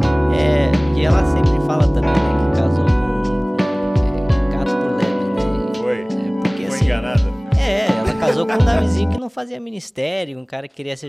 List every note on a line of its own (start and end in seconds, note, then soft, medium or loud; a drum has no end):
0.00 0.35 D2 loud
0.00 0.69 D3 medium
0.00 2.84 E3 medium
0.00 2.84 B3 medium
0.00 0.69 C#4 medium
0.00 0.70 E4 medium
0.00 2.83 F#4 medium
0.00 0.71 F#4 medium
0.00 2.84 C#5 medium
0.00 closed hi-hat medium
0.05 0.71 B4 loud
0.38 1.41 D2 loud
0.38 shaker soft
0.73 finger snap medium
0.73 snare loud
0.73 closed hi-hat medium
1.09 1.69 D3 loud
1.09 1.70 C#4 medium
1.09 1.70 E4 medium
1.09 1.71 F#4 medium
1.09 kick loud
1.09 shaker medium
1.13 1.71 B4 loud
1.44 kick medium
1.44 closed hi-hat medium
1.80 2.18 B1 loud
1.80 kick medium
1.80 closed hi-hat soft
1.80 shaker medium
2.03 2.54 C#4 medium
2.03 2.54 D4 loud
2.03 2.55 E4 medium
2.03 2.55 F#4 medium
2.07 2.18 B4 loud
2.15 2.49 C#2 loud
2.15 2.84 A3 medium
2.15 2.89 A4 medium
2.15 2.50 E5 medium
2.15 finger snap medium
2.15 snare loud
2.15 closed hi-hat medium
2.52 2.85 F2 loud
2.52 2.74 D5 medium
2.52 shaker soft
2.75 2.85 B4 medium
2.87 3.43 E1 medium
2.87 3.91 G3 medium
2.87 5.70 G3 medium
2.87 3.56 B3 medium
2.87 3.59 D4 medium
2.87 3.91 F#4 medium
2.87 3.61 B4 loud
2.87 5.71 B4 medium
2.87 5.71 E5 medium
2.87 8.55 B5 medium
2.87 kick loud
2.87 closed hi-hat medium
3.24 shaker soft
3.59 3.94 D4 medium
3.59 4.26 D5 loud
3.59 finger snap medium
3.59 snare loud
3.59 closed hi-hat medium
3.82 3.87 F#1 medium
3.95 4.28 F#1 loud
3.95 4.27 G3 medium
3.95 4.27 D4 soft
3.95 4.27 F#4 medium
3.95 kick medium
3.95 closed hi-hat soft
3.95 shaker soft
4.29 4.63 G1 loud
4.29 4.65 C#4 medium
4.29 4.67 C#5 loud
4.29 kick loud
4.29 closed hi-hat medium
4.66 5.34 B3 medium
4.66 5.40 B4 medium
4.66 shaker medium
5.00 finger snap medium
5.00 snare loud
5.00 closed hi-hat medium
5.38 5.59 G1 medium
5.38 6.42 A3 medium
5.38 6.41 A4 medium
5.38 shaker soft
5.73 8.56 A4 medium
5.73 8.56 C#5 medium
5.73 9.19 G5 medium
5.73 closed hi-hat medium
6.10 6.61 G3 medium
6.10 6.61 B3 medium
6.10 6.61 C#4 medium
6.10 shaker soft
6.45 finger snap medium
6.45 snare loud
6.45 closed hi-hat medium
6.81 kick medium
6.81 closed hi-hat soft
6.81 shaker soft
7.15 kick loud
7.15 closed hi-hat medium
7.52 kick loud
7.52 shaker medium
7.86 8.56 A3 medium
7.86 8.61 A4 loud
7.86 finger snap medium
7.86 snare loud
7.86 closed hi-hat medium
8.26 shaker soft
8.59 9.14 E2 loud
8.59 9.11 F#3 medium
8.59 9.11 G3 medium
8.59 9.19 B3 medium
8.59 9.12 D4 medium
8.59 9.19 B4 medium
8.59 9.19 B4 loud
8.59 9.19 E5 medium
8.59 kick loud
8.59 closed hi-hat medium
8.96 shaker soft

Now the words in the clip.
É, e ela sempre fala também, né, que casou com, com é, gato por lebre, né? E- Foi? É, porque, Foi assim, enganada? É, ela casou com um Davizinho que não fazia ministério, um cara que queria ser